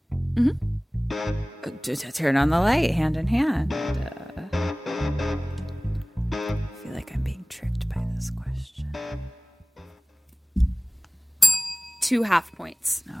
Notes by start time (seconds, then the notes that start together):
0.12 F1
0.62 G#1
0.94 A#1
1.11 D#4 G#4 C5
1.27 G#1
2.41 C2
2.58 A1
2.73 A#1
3.23 C2
3.55 D2
3.71 D4 G#4 D5
3.88 C2
4.36 muted fingered electric bass stroke
4.53 F2 D4 G#4 C5
4.86 D4 G#4 C5
5.00 D2
5.18 E1 D4 G#4 C5
5.33 F1
5.84 G#1
6.17 A#1
6.32 D#4 G#4 C5
6.49 G#1
6.98 muted fingered electric bass stroke
7.15 C2
7.64 A#1
7.81 A1
7.96 A#1
8.46 C2
8.78 D2
8.94 D4 G#4 D5
9.12 C2
9.60 muted fingered electric bass stroke
9.77 F2 D4 G#4 C5
10.09 D4 G#4 C5
10.26 D2
10.43 A1 D4 G#4 C5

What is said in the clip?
Mm-hmm. To, to turn on the light, hand in hand. Uh, I feel like I'm being tricked by Two half points.